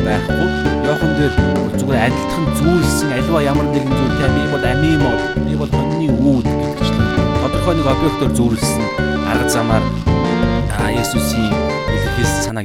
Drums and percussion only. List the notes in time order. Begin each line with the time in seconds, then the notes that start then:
0.11 short guiro
0.29 cowbell, high conga, long guiro
0.65 high conga, short guiro
0.84 short guiro
1.01 cowbell, high conga, high timbale, long guiro
1.20 high conga
1.38 high conga, low conga, low timbale, short guiro
1.56 low timbale, short guiro
1.74 cowbell, high conga, long guiro
1.92 high conga
2.10 high conga, short guiro
2.29 short guiro
2.46 cowbell, high conga, long guiro
2.64 high conga
2.82 high conga, short guiro
3.01 short guiro
3.19 cowbell, high conga, long guiro
3.55 high conga, short guiro
3.73 short guiro
3.91 cowbell, high conga, long guiro
4.10 high conga
4.27 high conga, low conga, short guiro
4.46 short guiro
4.63 cowbell, high conga, long guiro
4.82 high conga
5.00 high conga, short guiro
5.18 short guiro
5.36 cowbell, high conga, long guiro
5.72 high conga, low timbale, short guiro
5.90 short guiro
6.09 cowbell, high conga, long guiro
6.45 high conga, short guiro
6.63 short guiro
6.81 cowbell, long guiro
6.99 low conga
7.17 low conga, low timbale, short guiro
7.35 low conga, short guiro
7.53 cowbell, high conga, long guiro
7.90 high conga, short guiro
8.07 short guiro
8.26 cowbell, high conga, long guiro
8.62 high conga, low timbale, short guiro
8.80 short guiro
8.98 cowbell, high conga, long guiro
9.34 high conga, short guiro
9.52 short guiro
9.70 cowbell, high conga, long guiro
10.06 high conga, low conga, low timbale, short guiro
10.25 short guiro
10.43 cowbell, long guiro
10.61 high conga
10.78 high conga, short guiro
10.97 short guiro
11.15 cowbell, high conga, long guiro
11.51 high conga, low timbale, short guiro
11.69 short guiro
11.87 cowbell, high conga, long guiro
12.06 high conga
12.23 high conga, short guiro
12.42 short guiro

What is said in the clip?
байхгүй. Йохан дээр бол зүгээр адилтхан зүүрлсэн аливаа ямар нэгэн зүйл те би бол амийн мод, би бол хоньны үүд гэдэгчлэн тодорхой нэг объектоор зүүрлсэн арга замаар а Есүсийн илэрхийлсэн санааг